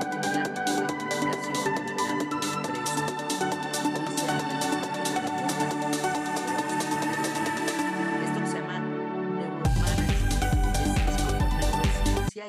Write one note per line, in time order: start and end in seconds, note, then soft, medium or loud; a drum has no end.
0.00 9.61 D3 medium
0.00 2.60 G3 medium
0.00 2.60 B3 medium
0.00 0.07 D4 medium
0.00 9.61 A4 medium
0.00 2.60 B4 medium
0.00 0.20 F#5 medium
0.00 kick loud
0.00 closed hi-hat medium
0.00 riser medium
0.12 0.18 B5 loud
0.12 closed hi-hat soft
0.23 0.32 D5 loud
0.23 0.53 G5 medium
0.23 open hi-hat loud
0.34 0.40 D4 medium
0.34 closed hi-hat soft
0.45 0.51 G4 medium
0.45 kick loud
0.45 closed hi-hat medium
0.56 0.65 D5 loud
0.56 0.86 F#5 medium
0.56 closed hi-hat medium
0.67 0.73 D4 medium
0.67 open hi-hat loud
0.78 0.87 G4 loud
0.78 closed hi-hat medium
0.89 0.95 D4 medium
0.89 1.18 B5 loud
0.89 1.19 B5 medium
0.89 kick loud
0.89 closed hi-hat medium
1.00 1.06 B5 loud
1.00 closed hi-hat medium
1.11 1.20 D5 loud
1.11 open hi-hat loud
1.22 1.28 D4 medium
1.22 1.61 B5 medium
1.22 closed hi-hat soft
1.33 1.39 G4 medium
1.33 kick loud
1.33 closed hi-hat medium
1.44 1.53 D5 loud
1.44 closed hi-hat medium
1.55 1.61 D4 medium
1.55 open hi-hat loud
1.66 1.75 G4 loud
1.66 1.95 A5 medium
1.66 closed hi-hat soft
1.77 1.83 D4 medium
1.77 kick loud
1.77 closed hi-hat medium
1.88 1.94 B5 loud
1.88 closed hi-hat soft
1.98 2.28 B5 medium
1.98 2.05 D6 medium
1.98 open hi-hat loud
2.09 2.16 D4 medium
2.09 closed hi-hat soft
2.20 2.24 D4 medium
2.20 kick loud
2.20 closed hi-hat medium
2.31 2.37 D4 medium
2.31 2.61 E6 medium
2.31 closed hi-hat soft
2.42 2.51 D4 loud
2.42 open hi-hat loud
2.53 2.62 D4 medium
2.53 closed hi-hat soft
2.64 9.61 F#3 medium
2.64 9.61 A3 medium
2.64 2.70 D4 medium
2.64 9.61 F#4 medium
2.64 2.94 A5 medium
2.64 2.94 A5 loud
2.64 kick loud
2.64 closed hi-hat medium
2.64 shaker soft
2.75 2.81 A5 loud
2.75 closed hi-hat medium
2.86 2.95 D5 loud
2.86 open hi-hat loud
2.86 shaker medium
2.97 3.03 D4 medium
2.97 3.36 A5 medium
2.97 closed hi-hat soft
2.97 shaker soft
3.08 3.14 F#4 medium
3.08 kick loud
3.08 closed hi-hat medium
3.08 shaker soft
3.19 3.28 D5 medium
3.19 closed hi-hat medium
3.30 3.36 D4 medium
3.30 open hi-hat loud
3.30 shaker medium
3.41 3.50 F#4 medium
3.41 3.50 F#5 medium
3.41 closed hi-hat soft
3.41 shaker soft
3.52 3.58 D4 medium
3.52 3.81 A5 medium
3.52 kick loud
3.52 closed hi-hat medium
3.52 shaker soft
3.63 3.69 A5 medium
3.63 closed hi-hat soft
3.74 3.83 D5 loud
3.74 open hi-hat loud
3.74 shaker medium
3.84 3.91 D4 medium
3.84 4.24 A5 medium
3.84 closed hi-hat medium
3.84 shaker soft
3.96 4.02 F#4 medium
3.96 kick loud
3.96 closed hi-hat medium
3.96 shaker soft
4.07 4.16 D5 medium
4.07 closed hi-hat medium
4.07 percussion blips medium
4.17 4.24 D4 medium
4.17 open hi-hat loud
4.17 shaker medium
4.28 4.38 F#4 loud
4.28 4.38 F#5 medium
4.28 closed hi-hat medium
4.28 percussion blips medium
4.28 shaker soft
4.39 4.46 D4 medium
4.39 4.69 A5 loud
4.39 kick loud
4.39 closed hi-hat medium
4.39 shaker soft
4.50 4.56 A5 loud
4.50 closed hi-hat medium
4.61 4.70 D5 medium
4.61 open hi-hat loud
4.61 shaker medium
4.72 4.78 D4 medium
4.72 5.11 A5 medium
4.72 5.12 A5 medium
4.72 closed hi-hat soft
4.72 shaker soft
4.83 4.89 F#4 medium
4.83 kick loud
4.83 closed hi-hat medium
4.83 shaker soft
4.94 5.03 D5 loud
4.94 closed hi-hat medium
5.05 5.11 D4 medium
5.05 open hi-hat loud
5.05 shaker medium
5.16 5.25 F#4 loud
5.16 5.25 F#5 medium
5.16 closed hi-hat medium
5.16 percussion blips medium
5.16 shaker soft
5.27 5.33 D4 medium
5.27 5.56 A5 loud
5.27 5.57 A5 medium
5.27 kick loud
5.27 closed hi-hat medium
5.27 shaker soft
5.38 5.44 A5 loud
5.38 closed hi-hat soft
5.49 5.58 D5 medium
5.49 open hi-hat loud
5.49 percussion blips medium
5.49 shaker medium
5.60 5.66 D4 medium
5.60 5.99 A5 medium
5.60 closed hi-hat medium
5.60 shaker soft
5.71 5.77 F#4 medium
5.71 kick loud
5.71 closed hi-hat medium
5.71 shaker soft
5.82 5.91 D5 loud
5.82 closed hi-hat medium
5.93 5.99 D4 medium
5.93 open hi-hat loud
5.93 percussion blips medium
5.93 shaker medium
6.04 6.13 F#4 medium
6.04 6.13 F#5 medium
6.04 closed hi-hat medium
6.04 shaker soft
6.14 6.21 D4 medium
6.14 6.44 A5 loud
6.14 kick loud
6.14 closed hi-hat medium
6.14 shaker soft
6.26 6.32 A5 loud
6.26 closed hi-hat medium
6.36 6.46 D5 loud
6.36 kick loud
6.36 open hi-hat loud
6.36 shaker medium
6.48 6.54 D4 medium
6.48 6.57 A5 medium
6.48 closed hi-hat medium
6.48 shaker soft
6.58 6.65 D4 medium
6.58 6.88 A5 loud
6.58 kick loud
6.58 closed hi-hat medium
6.58 shaker soft
6.69 6.75 A5 loud
6.69 closed hi-hat medium
6.80 6.89 D5 loud
6.80 kick loud
6.80 open hi-hat loud
6.80 shaker medium
6.91 6.97 D4 medium
6.91 7.00 A5 medium
6.91 closed hi-hat medium
6.91 shaker soft
7.02 7.08 D4 medium
7.02 7.32 A5 loud
7.02 kick loud
7.02 closed hi-hat medium
7.02 shaker soft
7.13 7.19 A5 loud
7.13 closed hi-hat medium
7.24 7.33 D5 loud
7.24 kick loud
7.24 open hi-hat loud
7.24 shaker medium
7.35 7.41 D4 medium
7.35 7.44 A5 loud
7.35 closed hi-hat medium
7.35 shaker soft
7.46 7.52 D4 medium
7.46 7.75 A5 loud
7.46 kick loud
7.46 closed hi-hat medium
7.46 shaker soft
7.57 7.63 A5 loud
7.57 closed hi-hat medium
7.57 percussion blips medium
7.68 7.77 D5 loud
7.68 kick loud
7.68 open hi-hat loud
7.68 shaker medium
7.79 7.85 D4 medium
7.79 7.88 A5 medium
7.79 closed hi-hat medium
7.79 percussion blips medium
7.79 shaker soft
9.65 12.29 D3 medium
9.65 12.29 G3 medium
9.65 12.29 B3 medium
9.65 9.71 D4 medium
9.65 12.29 G4 medium
9.65 12.29 B4 medium
9.65 9.94 G5 loud
9.65 kick loud
9.65 closed hi-hat medium
9.65 crash loud
9.65 sub drop medium
9.65 shaker soft
9.76 9.84 G1 medium
9.76 9.82 B5 loud
9.76 closed hi-hat medium
9.87 9.95 G1 loud
9.87 9.96 D5 loud
9.87 open hi-hat loud
9.87 shaker medium
9.98 10.06 G1 medium
9.98 10.04 D4 medium
9.98 10.37 G5 medium
9.98 closed hi-hat medium
9.98 shaker soft
10.09 10.15 G4 medium
10.09 kick loud
10.09 snare loud
10.09 closed hi-hat medium
10.09 shaker soft
10.20 10.28 G1 medium
10.20 10.29 D5 loud
10.20 closed hi-hat medium
10.31 10.39 G1 medium
10.31 10.37 D4 medium
10.31 open hi-hat loud
10.31 shaker medium
10.42 10.50 G1 medium
10.42 10.51 G4 loud
10.42 10.71 F#5 medium
10.42 closed hi-hat medium
10.42 percussion blips medium
10.42 shaker soft
10.53 10.59 D4 medium
10.53 kick loud
10.53 closed hi-hat medium
10.53 shaker soft
10.64 10.72 G1 medium
10.64 10.70 B5 loud
10.64 closed hi-hat medium
10.74 10.83 G1 loud
10.74 10.84 D5 loud
10.74 11.04 G5 medium
10.74 open hi-hat loud
10.74 shaker medium
10.85 10.94 G1 medium
10.85 10.92 D4 medium
10.85 closed hi-hat medium
10.85 shaker soft
10.96 11.03 G4 medium
10.96 kick loud
10.96 snare loud
10.96 closed hi-hat medium
10.96 shaker soft
11.07 11.16 G1 medium
11.07 11.16 D5 loud
11.07 11.37 F#5 medium
11.07 closed hi-hat medium
11.07 percussion blips medium
11.18 11.27 G1 loud
11.18 11.24 D4 medium
11.18 open hi-hat loud
11.18 shaker medium
11.29 11.38 G1 medium
11.29 11.38 G4 loud
11.29 closed hi-hat medium
11.29 percussion blips medium
11.29 shaker soft
11.40 11.46 D4 medium
11.40 11.70 A5 loud
11.40 11.70 A5 medium
11.40 kick loud
11.40 closed hi-hat medium
11.40 shaker soft
11.51 11.59 G1 medium
11.51 11.57 B5 loud
11.51 closed hi-hat medium
11.62 11.70 G1 loud
11.62 11.71 D5 loud
11.62 open hi-hat loud
11.62 shaker medium
11.73 11.81 G1 medium
11.73 11.79 D4 medium
11.73 12.12 A5 medium
11.73 closed hi-hat medium
11.73 shaker soft
11.84 11.90 G4 medium
11.84 kick loud
11.84 snare loud
11.84 closed hi-hat medium
11.84 shaker soft
11.95 12.03 G1 medium
11.95 12.04 D5 loud
11.95 closed hi-hat medium
12.06 12.14 G1 medium
12.06 12.12 D4 medium
12.06 open hi-hat loud
12.06 shaker medium
12.16 12.25 G1 medium
12.16 12.26 G4 loud
12.16 12.29 G5 medium
12.16 12.29 G5 loud
12.16 closed hi-hat medium
12.16 shaker soft